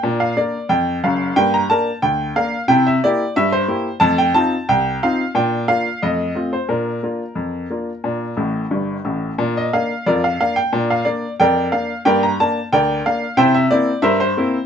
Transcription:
<<
  \new Staff \with { instrumentName = "Upright piano" } { \time 2/4 \key bes \major \tempo 4 = 90 g''16 f''16 d''8 g''8 f''8 | g''16 bes''16 a''8 g''8 f''8 | g''16 e''16 d''8 e''16 c''8. | a''16 g''16 a''8 g''8 f''8 |
g''8 f''8 ees''8. c''16 | bes'2~ | bes'4. r8 | r16 ees''16 f''8 <f' bes' d''>16 f''16 f''16 g''16~ |
g''16 f''16 d''8 <bes' d'' g''>8 f''8 | <bes' d'' g''>16 bes''16 a''8 <bes' d'' g''>8 f''8 | <c'' e'' g''>16 e''16 d''8 <bes' c'' e''>16 c''8. | }
  \new Staff \with { instrumentName = "Upright piano" } { \time 2/4 \key bes \major <bes, d'>8 <bes d' bes'>8 f,8 <ges,, ges,>8 | <g, bes>8 <bes d' bes'>8 d,8 <bes d' bes'>8 | <c e'>8 <bes e' g'>8 g,8 <bes e' g'>8 | <f, a>8 <c' ees' f'>8 c,8 <c' ees' f'>8 |
<bes, d'>8 <bes d' f'>8 <f, a>8 <a c' f'>8 | <bes, d'>8 <bes d' f'>8 f,8 <bes d' f'>8 | <bes, d'>8 <a,, a,>8 <g,, g,>8 <a,, a,>8 | <bes, d'>8 <bes d'>8 f,8 <bes d'>8 |
<bes, d'>8 <bes d'>8 f,8 <bes d'>8 | <g, bes>8 <bes d'>8 d,8 <bes d'>8 | <c e'>8 <bes c' e'>8 g,8 <bes c' e'>8 | }
>>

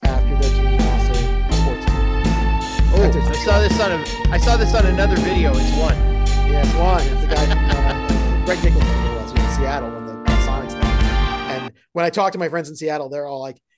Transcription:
<<
  \new Staff \with { instrumentName = "Violin section" } { \time 4/4 \key g \minor \tempo 4 = 82 r1 | r1 | r1 | r2 r8 g''4. | }
  \new Staff \with { instrumentName = "String section" } { \time 4/4 \key g \minor <g' g''>2 <a' a''>2 | <bes' bes''>2 <aes' aes''>2 | <g' g''>2 <a' a''>2 | <bes' bes''>8 r16 <bes' bes''>8 r8. <f' f''>8 r16 <f' f''>16 <f' f''>8 r8 | }
  \new Staff \with { instrumentName = "Tine electric piano" } { \time 4/4 \key g \minor <bes d' f' g' d''>2 <c' ees' f' a' ees''>8 <c' ees' f' a' ees''>4. | <bes d' f' bes' d''>2 <c' ees' aes' ees''>8 <b c' ees' aes' ees''>4. | <bes d' f' g' d''>2 <c' ees' f' a' ees''>8 <c' ees' f' a' ees''>4. | <bes d' f' a' d''>8 r16 <bes d' f' a' d''>8 r8. <bes d' f' g' d''>8 r16 <bes d' f' g' d''>16 <bes d' f' g' d''>8 r8 | }
  \new Staff \with { instrumentName = "Clean electric guitar" } { \time 4/4 \key g \minor r1 | r2 r16 <c' f'>16 <d' g'>16 <ees' aes'>16 <d' g'>16 <bes ees'>8. | r1 | r1 | }
  \new Staff \with { instrumentName = "Analog synth bass" } { \clef bass \time 4/4 \key g \minor g,,4. f,,8 a,,16 g,,16 g,,8 a,,8 r16 a,,16 | bes,,8 r16 d,16 r8 g,,16 g,,16 aes,,8 bes,,8 r16 c,16 fis,,8 | g,,4. f,,8 a,,8 g,,16 r16 a,,8 r16 a,,16 | bes,,8 r16 bes,,8 r8. g,,8 r16 g,,16 g,,8 r8 | }
  \new DrumStaff \with { instrumentName = "Drums" } \drummode { \time 4/4 <hh bd>8 hh8 <hh sn>8 hh8 hh8 <hh bd>8 <hh sn>8 hho16 bd16 | <hh bd>8 hh8 <hh sn>8 hh16 bd16 hh8 <hh bd>8 <hh sn>8 hho8 | <hh bd>8 hh8 <hh sn>8 hh8 hh8 <hh bd>8 <hh sn>8 <hho sn>16 bd16 | <cymc bd sn>8. <bd sn>16 r4 <bd sn>8. <bd sn>16 <cymc bd sn>4 | }
>>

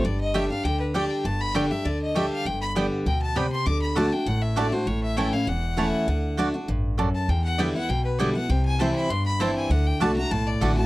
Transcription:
<<
  \new Staff \with { instrumentName = "Fiddle" } { \time 4/4 \key g \major \tempo 4 = 199 d''8 ees''8 e''8 f''8 g''8 b'8 d''8 g''8 | a''8 b''8 g''8 e''8 d''8 ees''8 e''8 f''8 | g''8 b''8 r4 g''8 a''8 b''8 c'''8 | d'''8 b''8 a''8 g''8 fis''8 e''8 d''8 c''8 |
cis''8 e''8 g''8 f''8 fis''2~ | fis''4 r2 r8 a''8 | g''8 fis''8 d''8 fis''8 g''8 b'8 d''8 fis''8 | g''8 aes''8 a''8 b''8 c'''8 b''8 a''8 aes''8 |
fis''8 g''8 a''8 bes''8 a''8 d''8 fis''8 a''8 | }
  \new Staff \with { instrumentName = "Mandolin" } { \time 4/4 \key g \major r4 <a g' d'' g''>8 r4. <a g' d'' g''>8 r8 | r4 <a g' d'' g''>8 r4. <a g' d'' g''>8 r8 | r4 <b g' d'' g''>8 r4. <b g' d'' g''>8 r8 | r4 <a fis' d'' a''>8 r4. <a fis' d'' a''>8 r8 |
r4 <a e' cis'' a''>8 r4. <a e' cis'' a''>8 r8 | r4 <a fis' d'' a''>8 r4. <a fis' d'' a''>8 r8 | r4 <b e' d'' g''>8 r4. <b e' d'' g''>8 r8 | r4 <c' e' c'' g''>8 r4. <c' e' c'' g''>8 r8 |
r4 <a fis' d'' a''>8 r4. <a fis' d'' a''>8 r8 | }
  \new Staff \with { instrumentName = "Steel-string acoustic guitar" } { \time 4/4 \key g \major << { r4 <d g d' g'>8 <d' g'>8 r4 <d g d' g'>4 | r4 <d g d' g'>8 <d' g'>8 r4 <d g d' g'>4 | r4 <d g b g'>4 r2 | r4 <d a d' fis'>8 <d' fis'>8 r4 <d a d' fis'>8 <d' fis'>8 |
r4 <e a cis' e'>8 <cis' e'>8 r4 <e a cis' e'>4 | r4 <d a d' fis'>8 <d' fis'>8 r2 | r4 <d g b e'>8 <b e'>8 r4 <d g b e'>8 <b e'>8 | r4 <e g c' e'>4 r4 <e g c' e'>4 |
r4 <d a d' fis'>8 <d' fis'>8 r4 <d a d' fis'>8 <d' fis'>8 | } \\ { g,2 d2 | g,2 d2 | g,2 b,4 c4 | d2 a,2 |
a,2 e,2 | d2 g,4 fis,4 | e,2 b,2 | c2 g,2 |
d2 a,2 | } >> }
  \new Staff \with { instrumentName = "Upright bass" } { \clef bass \time 4/4 \key g \major g,,2 d,2 | g,,2 d,2 | g,,2 d,2 | d,2 a,,2 |
a,,2 e,,2 | d,2 a,,2 | e,2 b,,2 | c,2 g,,2 |
d,4 c,4 b,,4 a,,4 | }
>>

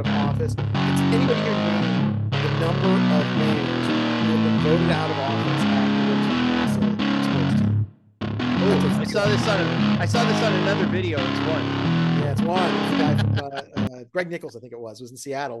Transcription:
\new Staff \with { instrumentName = "Distorted electric guitar" } { \clef bass \time 4/4 \key cis \minor \tempo 4 = 86 <cis, gis,>16 <cis, gis,>8 <cis, gis,>16 <fis, cis fis>8. <gis, dis gis>8. <b, fis>16 <cis, gis,>8 <cis, gis, cis>8. | <b, fis b>8 <b, fis>16 <cis, gis,>16 <e, b, e>8 <dis, ais, dis>8 <a, e a>8 <e, b, e>8 <gis, dis gis>8 <a, e>16 <cis, gis,>16 | <cis, gis, cis>4 <e, b, e>8 <cis, gis,>16 <cis, gis,>16 <cis, gis, cis>8 <fis, cis>16 <cis, gis,>8 r8 <cis, gis,>16 | <e, b,>16 <fis, cis fis>8 <cis, gis,>8 <dis, ais,>16 <e, b, e>8 <cis, gis,>16 <cis, gis,>16 <gis, dis gis>4 <cis, gis,>8 |
<cis, gis, cis>4 <e, b, e>8 <cis, gis,>16 <cis, gis,>16 <cis, gis, cis>8 <fis, cis>16 <cis, gis,>8 r8 <cis, gis,>16 | }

